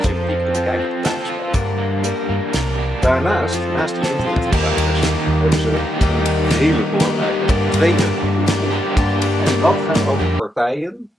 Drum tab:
CC |------------------|------------------|------------------|x-----------------|
RD |------------------|------------------|------------------|---x--x-----x-----|
HH |x-----x-----x-----|x-----x-----x-----|x-----x-----------|------------------|
SD |------------o-----|------------o-----|------------o-----|------o-----o-----|
T2 |------------------|------------------|--------------o---|------------------|
FT |------------------|------------------|----------------o-|------------------|
BD |o-----------------|o-----------------|o-----------------|o-----------------|

CC |------------------|------------------|------------------|
RD |x--x--x-----x-----|x--x--x-----x-----|x--x--x-----x-----|
HH |------------------|------------------|------------------|
SD |------o-----o-----|------o-----o-----|------o-----o-----|
T2 |------------------|------------------|------------------|
FT |------------------|------------------|------------------|
BD |o-----------------|o-----------------|o-----------------|